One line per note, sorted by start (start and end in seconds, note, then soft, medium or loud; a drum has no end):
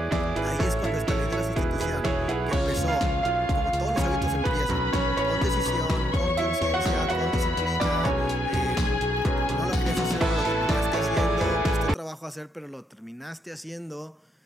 0.00 0.61 B2 medium
0.00 0.11 E4 medium
0.00 0.12 G#4 medium
0.00 0.37 B4 loud
0.00 0.60 C#5 loud
0.00 0.10 D5 medium
0.11 0.32 E2 medium
0.11 0.34 E4 medium
0.11 0.34 G#4 medium
0.11 0.34 D5 loud
0.11 kick medium
0.11 snare medium
0.11 closed hi-hat medium
0.36 0.56 G#1 medium
0.36 0.57 E4 medium
0.36 0.59 G#4 medium
0.36 0.59 B4 medium
0.36 closed hi-hat medium
0.59 0.80 A1 medium
0.59 1.28 A2 medium
0.59 1.28 E3 medium
0.59 0.82 E4 medium
0.59 0.82 A4 medium
0.59 0.83 C#5 loud
0.59 kick medium
0.59 closed hi-hat medium
0.83 1.04 A1 medium
0.83 1.06 E4 medium
0.83 1.06 A4 medium
0.83 1.07 E5 medium
0.83 closed hi-hat medium
1.07 1.28 A1 medium
1.07 1.30 E4 medium
1.07 1.31 A4 medium
1.07 1.31 C#5 loud
1.07 kick medium
1.07 snare medium
1.07 closed hi-hat medium
1.32 1.52 A1 medium
1.32 1.54 E4 medium
1.32 1.55 A4 medium
1.32 1.55 C#5 medium
1.32 closed hi-hat medium
1.56 1.76 E1 medium
1.56 2.25 B2 medium
1.56 1.78 E4 medium
1.56 1.79 G#4 medium
1.56 1.79 B4 medium
1.56 kick medium
1.56 closed hi-hat medium
1.80 2.00 E1 medium
1.80 2.02 E4 medium
1.80 2.03 G#4 medium
1.80 2.03 B4 medium
1.80 2.03 B5 medium
1.80 closed hi-hat medium
2.04 2.24 E1 medium
2.04 2.27 E4 medium
2.04 2.27 G#4 medium
2.04 2.27 C#5 loud
2.04 2.27 G#5 medium
2.04 kick medium
2.04 snare medium
2.04 closed hi-hat medium
2.28 2.48 B1 medium
2.28 2.51 E4 medium
2.28 2.51 G#4 medium
2.28 2.51 B4 medium
2.28 2.51 F#5 medium
2.28 closed hi-hat medium
2.51 2.72 C#2 medium
2.51 3.21 F3 soft
2.51 3.21 G#3 soft
2.51 2.88 C#4 medium
2.51 3.94 F4 medium
2.51 2.91 C#5 medium
2.51 3.94 F5 medium
2.51 kick medium
2.51 closed hi-hat medium
2.51 crash medium
2.76 2.96 C#2 medium
2.76 closed hi-hat medium
2.76 floor tom medium
2.88 3.22 F4 medium
2.88 3.22 F5 medium
3.01 3.21 C#2 medium
3.01 kick medium
3.01 snare medium
3.01 closed hi-hat medium
3.23 3.44 B1 medium
3.23 3.93 F4 medium
3.23 3.92 F5 medium
3.23 closed hi-hat medium
3.49 3.69 C#2 medium
3.49 kick medium
3.49 closed hi-hat medium
3.73 3.93 C#2 medium
3.73 closed hi-hat medium
3.96 4.17 C#2 medium
3.96 4.42 C#4 medium
3.96 4.44 G#4 medium
3.96 4.41 C#5 medium
3.96 4.45 G#5 medium
3.96 kick loud
3.96 snare loud
3.96 closed hi-hat medium
4.21 4.41 C#2 medium
4.21 closed hi-hat medium
4.21 floor tom medium
4.44 4.65 B1 medium
4.44 4.68 B3 medium
4.44 4.94 B4 medium
4.44 6.11 B4 medium
4.44 6.11 B5 medium
4.44 kick medium
4.44 closed hi-hat medium
4.69 4.89 B1 medium
4.69 5.37 F#3 medium
4.69 5.38 B3 soft
4.69 4.93 C#4 medium
4.69 closed hi-hat medium
4.69 floor tom medium
4.93 5.13 B1 medium
4.93 5.16 C#4 medium
4.93 5.16 C#5 medium
4.93 kick medium
4.93 snare loud
4.93 closed hi-hat medium
5.17 5.37 A1 medium
5.17 5.63 C#4 medium
5.17 5.62 C#5 medium
5.17 closed hi-hat medium
5.41 5.61 B1 medium
5.41 kick loud
5.41 closed hi-hat medium
5.66 5.85 B1 medium
5.66 closed hi-hat medium
5.90 6.09 B1 loud
5.90 kick loud
5.90 snare medium
5.90 closed hi-hat medium
6.14 6.53 E2 medium
6.14 7.08 C#5 medium
6.14 7.08 C#6 medium
6.14 kick medium
6.14 closed hi-hat medium
6.14 floor tom medium
6.37 6.73 E4 medium
6.37 6.76 E5 medium
6.37 closed hi-hat medium
6.61 6.81 E2 medium
6.61 closed hi-hat medium
6.61 floor tom medium
6.74 7.07 F#4 medium
6.74 7.07 F#5 loud
6.84 7.05 E2 loud
6.84 7.53 F#3 medium
6.84 7.54 G#3 soft
6.84 7.54 E4 medium
6.84 kick loud
6.84 snare loud
6.84 closed hi-hat medium
6.84 tambourine medium
7.09 7.29 E2 medium
7.09 7.78 F#4 medium
7.09 8.04 B4 medium
7.09 7.83 F#5 loud
7.09 8.04 B5 medium
7.09 closed hi-hat medium
7.33 7.53 E2 medium
7.33 kick loud
7.33 closed hi-hat medium
7.57 7.77 E2 medium
7.57 closed hi-hat medium
7.80 8.01 E2 medium
7.80 7.86 D4 medium
7.80 7.85 D5 medium
7.80 kick loud
7.80 snare loud
7.80 closed hi-hat medium
7.80 tambourine medium
7.97 8.04 D5 medium
8.04 8.45 B1 medium
8.04 9.24 F#3 medium
8.04 9.24 B3 soft
8.04 9.24 C#4 medium
8.04 9.70 G#4 medium
8.04 9.45 C#5 medium
8.04 9.70 G#5 medium
8.04 kick medium
8.04 closed hi-hat medium
8.04 floor tom medium
8.29 closed hi-hat medium
8.53 8.73 B1 medium
8.53 closed hi-hat medium
8.53 floor tom medium
8.77 8.97 B1 medium
8.77 kick loud
8.77 snare loud
8.77 closed hi-hat medium
8.77 tambourine medium
9.01 9.21 B1 medium
9.01 closed hi-hat medium
9.25 9.45 B1 loud
9.25 9.47 F#3 soft
9.25 9.47 B3 soft
9.25 9.47 C#4 soft
9.25 kick loud
9.25 closed hi-hat medium
9.49 9.69 B1 medium
9.49 closed hi-hat medium
9.73 9.93 B1 loud
9.73 10.20 F#4 medium
9.73 10.20 F#5 medium
9.73 kick loud
9.73 snare medium
9.73 closed hi-hat medium
9.73 tambourine medium
9.86 snare medium
9.97 10.17 B1 loud
9.97 snare medium
9.97 closed hi-hat medium
10.11 snare medium
10.21 10.41 A1 loud
10.21 10.89 A2 medium
10.21 10.89 E3 medium
10.21 10.43 E4 loud
10.21 10.44 A4 medium
10.21 10.92 A4 medium
10.21 10.44 B4 loud
10.21 10.92 A5 medium
10.21 kick loud
10.21 open hi-hat medium
10.21 crash medium
10.45 10.65 A1 medium
10.45 10.67 E4 medium
10.45 10.68 A4 medium
10.45 10.68 B4 loud
10.45 open hi-hat medium
10.69 10.89 A1 loud
10.69 10.92 E4 medium
10.69 10.92 A4 medium
10.69 10.92 D5 medium
10.69 kick loud
10.69 snare loud
10.69 open hi-hat medium
10.93 11.13 A1 medium
10.93 11.15 E4 medium
10.93 11.87 G#4 medium
10.93 11.16 A4 medium
10.93 11.16 C#5 loud
10.93 11.87 G#5 medium
10.93 open hi-hat medium
11.17 11.37 A1 loud
11.17 11.39 E4 loud
11.17 11.39 A4 loud
11.17 11.40 D5 loud
11.17 kick loud
11.17 open hi-hat medium
11.40 11.61 A1 medium
11.40 11.63 E4 medium
11.40 11.63 A4 medium
11.40 11.64 B4 medium
11.40 floor tom medium
11.40 open hi-hat medium
11.64 11.85 A1 medium
11.64 11.87 E4 medium
11.64 11.87 A4 medium
11.64 11.88 B4 medium
11.64 kick loud
11.64 snare loud
11.64 open hi-hat medium
11.88 11.94 D2 medium
11.88 11.94 A2 medium
11.88 11.94 D4 medium
11.88 11.94 F#4 medium
11.88 11.94 A4 loud
11.88 11.94 A4 medium
11.88 11.94 A5 medium
11.88 kick loud
11.88 floor tom medium
11.88 open hi-hat medium